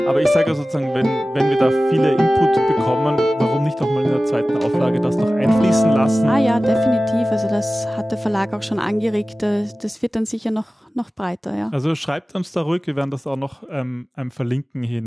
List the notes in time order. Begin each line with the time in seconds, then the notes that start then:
Already playing: A3 C4 F4 C5
0.25 D5
0.46 A2 C5
0.83 G4
1.02 A3 A4
1.40 G4
1.60 E3 C4
1.98 C4
2.18 A3 G4
2.57 A4
2.77 A2 E4
3.18 A4
3.40 A3 A4
3.82 G#4
4.05 E3 D4
4.49 D4
4.74 F3
5.18 G#3
5.44 A2
5.48 A3
5.54 C4
5.60 E4
6.64 C5
6.69 E5
6.75 A5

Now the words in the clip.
Aber ich sage ja sozusagen, wenn, wenn wir da viele Input bekommen, warum nicht auch mal in der zweiten Auflage das noch einfließen lassen? Ah ja, definitiv. Also das hat der Verlag auch schon angeregt. Das wird dann sicher noch, noch breiter, ja. Also schreibt uns da ruhig, wir werden das auch noch ähm, ähm, verlinken hier in